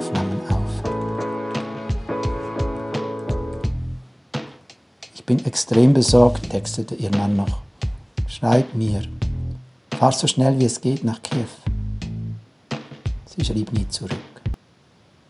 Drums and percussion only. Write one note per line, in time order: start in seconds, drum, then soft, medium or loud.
0.16 snare loud
0.16 clap medium
0.16 closed hi-hat medium
0.50 kick loud
0.50 shaker medium
0.86 closed hi-hat medium
1.20 shaker medium
1.55 snare loud
1.55 clap medium
1.55 closed hi-hat medium
1.75 snare soft
1.89 kick loud
1.89 closed hi-hat medium
1.89 shaker medium
2.23 kick loud
2.23 closed hi-hat loud
2.59 kick loud
2.59 closed hi-hat medium
2.59 shaker medium
2.95 snare loud
2.95 clap medium
2.95 closed hi-hat medium
3.29 kick loud
3.29 shaker medium
3.64 kick loud
3.64 closed hi-hat medium
4.34 snare loud
4.34 clap medium
4.34 closed hi-hat medium
4.70 closed hi-hat medium
5.03 closed hi-hat medium
5.38 closed hi-hat medium
5.74 snare loud
5.74 clap medium
5.74 closed hi-hat medium
6.08 kick medium
6.44 closed hi-hat medium
7.13 snare loud
7.13 clap medium
7.13 closed hi-hat medium
7.33 snare soft
7.47 kick medium
7.47 closed hi-hat medium
7.82 kick medium
7.82 closed hi-hat medium
8.17 kick medium
8.17 closed hi-hat medium
8.53 snare loud
8.53 clap medium
8.53 closed hi-hat medium
9.22 kick loud
9.22 closed hi-hat medium
9.92 snare loud
9.92 clap medium
9.92 closed hi-hat medium
10.28 closed hi-hat medium
10.61 closed hi-hat medium
10.96 closed hi-hat medium
11.32 snare loud
11.32 clap medium
11.32 closed hi-hat medium
11.66 kick medium
12.02 closed hi-hat medium
12.71 snare loud
12.71 clap medium
12.71 closed hi-hat medium
12.91 snare soft
13.06 kick medium
13.06 closed hi-hat medium
13.40 kick medium
13.40 closed hi-hat medium
13.76 kick medium
13.76 closed hi-hat medium
14.11 snare loud
14.11 clap medium
14.11 closed hi-hat medium
14.46 kick medium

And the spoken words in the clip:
Flammen auf. Ich bin extrem besorgt, textete ihr Mann noch. Schreib mir. Fahr so schnell wie es geht nach Kiew. Sie schrieb nie zurück.